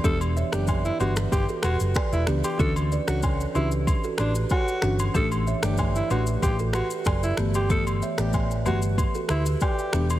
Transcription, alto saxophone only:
\new Staff \with { instrumentName = "Alto saxophone" } { \time 4/4 \key g \lydian \tempo 4 = 94 a'16 r8 g'16 r16 e'16 fis'16 r16 g'16 r16 fis'16 r8 e'16 r16 g'16 | a'16 r8 fis'16 r8 e'16 r8. d'16 r16 fis'8. r16 | a'16 r8 g'16 r16 e'16 fis'16 r16 g'16 r16 fis'16 r8 e'16 r16 g'16 | a'16 r8 g'16 r8 fis'16 r8. e'16 r16 g'8. r16 | }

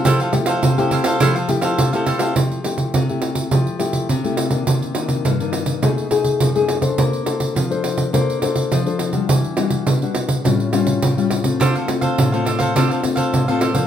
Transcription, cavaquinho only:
\new Staff \with { instrumentName = "Cavaquinho" } { \time 4/4 \key f \major \tempo 4 = 104 <e' a' c'' f''>16 <a' c'' f''>16 r16 <a' c'' f''>8 <a' c'' f''>16 <e' a' c'' f''>16 <a' c'' f''>16 <e' a' c'' f''>16 <a' c'' f''>16 r16 <a' c'' f''>8 <a' c'' f''>16 <e' a' c'' f''>16 <a' c'' f''>16 | r1 | r1 | r1 |
r1 | <d' a' c'' f''>16 <a' c'' f''>16 r16 <a' c'' f''>8 <a' c'' f''>16 <d' a' c'' f''>16 <a' c'' f''>16 <d' a' c'' f''>16 <a' c'' f''>16 r16 <a' c'' f''>8 <a' c'' f''>16 <d' a' c'' f''>16 <a' c'' f''>16 | }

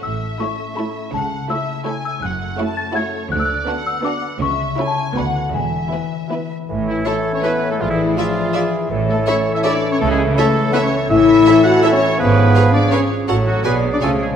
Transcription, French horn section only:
\new Staff \with { instrumentName = "French horn section" } { \time 3/4 \key a \major \tempo 4 = 164 r2. | r2. | r2. | r2. |
r2. | r2. | r8 e8 a8. cis'16 b8. a16 | f16 e8. f4. r8 |
r8 a8 cis'8. e'16 d'8. cis'16 | a16 gis8. a4 b16 cis'8. | \key cis \phrygian e'4. fis'8 e'16 cis'8. | b4. d'8 cis'8 r8 |
r8 fis8 b8. d'16 a8 gis8 | }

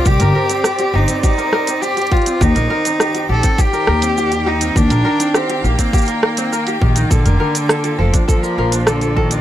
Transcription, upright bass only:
\new Staff \with { instrumentName = "Upright bass" } { \clef bass \time 4/4 \key bes \major \tempo 4 = 102 c,16 g,,16 r4 g,,16 r2 r16 | ees,16 bes,,16 r4 bes,,16 r8. ees,4. | ees,16 bes,,16 r4 bes,,16 r4. r16 bes,,16 r16 | bes,,16 f,,16 r4 f,,16 r8. bes,,4. | }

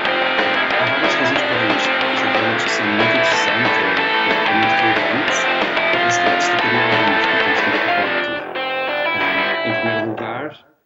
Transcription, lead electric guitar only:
\new Staff \with { instrumentName = "Lead electric guitar" } { \time 4/4 \key f \lydian \tempo 4 = 184 <c' c''>4. <e' e''>8 <e' e''>2 | <d' d''>8 <c' c''>2. r8 | r4 <e' e''>4 <a' a''>4. r8 | <a' a''>4. <g' g''>4. r4 |
<c' c''>4 r8 <e' e''>8 <f' f''>2 | <a' a''>2. r4 | <f' f''>8 <d' d''>4 r8 <c' c''>4 <d' d''>8 <e' e''>8~ | <e' e''>2~ <e' e''>8 r4. | }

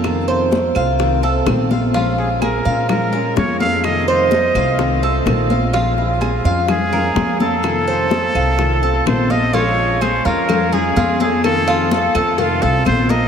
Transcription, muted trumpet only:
\new Staff \with { instrumentName = "Muted trumpet" } { \time 4/4 \key bes \minor \tempo 4 = 126 r1 | r8 aes'8 bes'4 bes'4 des''8 f''8 | ees''8 ees''2 r4. | r8 f'4. aes'4. a'8~ |
a'2. c''8 ees''8 | des''4 c''8 bes'4 aes'4 aes'8 | a'4 a'4 f'8 a'8 c''8 ees''8 | }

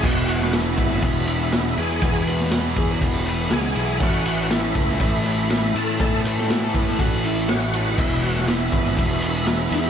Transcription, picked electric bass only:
\new Staff \with { instrumentName = "Picked electric bass" } { \clef bass \time 4/4 \key e \major \tempo 4 = 121 e,,4. gis,,8 e,,4. e,8 | e,4. e,8 e,,4 cis,8 b,,8 | a,,4. cis,8 a,,4. a,8 | a,4. a,8 a,,2 |
e,,4. gis,,8 e,,4. e,8 | }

